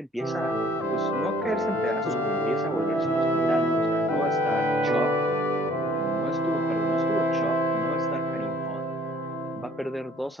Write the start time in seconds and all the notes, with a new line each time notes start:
0.20 C3 E3 G4 E5
0.50 A2
0.80 G2 G3 E4 C5
1.12 B4
1.41 F2 A3 A4 F5
1.74 A2
2.04 B2 D3 G4
2.38 A2
2.70 G2 E3 E4 E5
3.04 C3
3.38 B2
3.74 A2
4.09 G2 D3 B4 G5
4.48 A2
4.87 B2 D5
5.28 G2
5.70 C3 E3 E4 C5